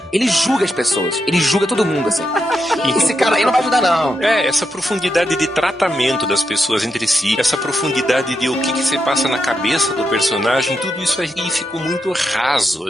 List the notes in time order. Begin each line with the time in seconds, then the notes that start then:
0.27 E4
0.48 F4
0.69 D5
0.91 G4
1.12 A4
1.33 G4
1.54 D5
1.75 F4
1.95 E4
2.17 D4
2.39 E4
2.57 D5
2.78 D4
2.98 C4
3.20 D4
3.42 E4
3.60 D4
3.82 B3
4.01 C4
4.22 D4
4.43 D5
4.63 D5
4.85 F4
5.05 G4
5.26 F4
5.48 D5
5.66 D5
5.87 E4
6.08 D4
6.29 D5
6.71 D5
6.90 D5
7.10 D5
7.32 A4
7.43 B4
7.53 G4
7.61 F4
7.72 G4
7.83 A4
7.93 F4
8.02 E4
8.11 F4
8.23 G4
8.32 E4
8.53 C4
8.63 C4 D4
8.68 D4
8.74 C4
8.84 D4
8.94 E4
9.05 D4
9.15 C4
9.26 E4
9.35 F4
9.46 E4
9.56 D4
9.67 F4
9.76 G4
9.87 F4
9.96 E4
10.06 G4
10.16 A4
10.37 G4
10.47 F4
10.57 A4
10.67 C5
10.77 B4
10.98 D5
11.09 D5
11.38 B4 D5
11.44 A4
11.51 B4
11.58 D5
11.78 B4 D5
11.90 C5
12.19 D5